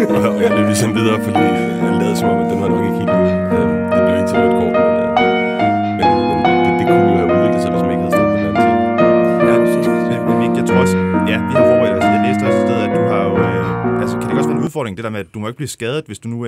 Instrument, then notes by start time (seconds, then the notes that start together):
upright piano
Already playing: G#3 D#4 B4 D#5
0.09 G#3 D#4 B4
0.51 G#2 D5
0.95 A#3 A#4
1.35 F3 A#3 A#4 F#5
1.81 F3 A#3 A#4
2.22 A#3 A#4 F5
2.67 F3 A#3 A#4
3.08 F#2 D#5
3.50 A#3 A#4
3.92 F#3 A#3 A#4 D#5
4.34 F#3 A#3 A#4 F5
4.74 A#3 A#4 D#5
5.17 F#3 A#3 A#4 F#5
5.59 G#2 F5
6.02 B3 F4 G#5
6.45 F3 B3 F4 F#5
6.87 F3 B3 F4 F5
7.29 B3 F4 D#5
7.73 F3 B3 F4
8.12 G#2 D5
8.55 A#3 F4 F5
8.98 F3 A#3 F4 D#5
9.40 F3 A#3 F4 D5
9.85 A#3 F4
10.26 F3 A#3 F4
10.69 F#2 A#4
11.14 A#3 D#4
11.55 F#3 A#3 D#4 D#5
12.01 G#2 F5
12.45 B3 F4 C#5
12.91 F3 B3 F4 B4
13.35 A#1 A#4
13.84 A#3 F#4
14.31 D#3 A#3 F#4